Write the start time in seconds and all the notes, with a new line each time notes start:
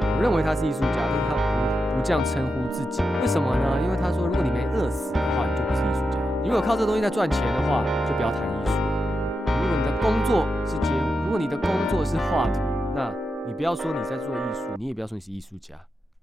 0.00 G#1 G#3 C4 D#4 G4 A#4
0.82 A#1 G#3 C4 D#4 G4 A#4
0.97 G#3 C4 D#4 G4 A#4
1.35 G#1 G#3 C4 D#4 G4 A#4
2.16 D#2 G3 A#3 D4 D#4 A#4
2.98 F2 G3 A#3 D4 D#4 A#4
3.13 G3 A#3 D4 D#4 A#4
3.26 G2
3.52 A#1 G3 A#3 D4 D#4 C5
4.07 D#2
4.33 C2 G3 C4 D4 D#4 A#4
5.14 D2 G3 C4 D4 D#4 A#4
5.29 G3 C4 D4 D#4 A#4
5.68 C2 G3 C4 D4 D#4 A#4
6.49 A#1 G#3 C4 D4 F4 A#4
7.30 C2 G#3 C4 D4 F4 A#4
7.46 G#3 C4 D4 F4 A#4
7.58 D2
7.84 G#3 C4 D4 F4 A#4
8.65 G#1 G#3 C4 D#4 G4 A#4
9.46 A#1 G#3 C4 D#4 G4 A#4
9.62 G#3 C4 D#4 G4 A#4
10.00 G#1 G#3 C4 D#4 G4 A#4
10.81 D#2 G3 A#3 D4 D#4 A#4
11.62 F2 G3 A#3 D4 D#4 A#4
11.77 C4 D4 F4 G4 D5
11.91 G1
12.16 C4 D4 F4 G4 D5
12.44 G1
12.97 C4 D#4 G4 A#4 D5
13.79 C4 D#4 G4 A#4 D5
13.94 C4 D#4 G4 A#4 D5
14.32 C4 D#4 G4 A#4 D5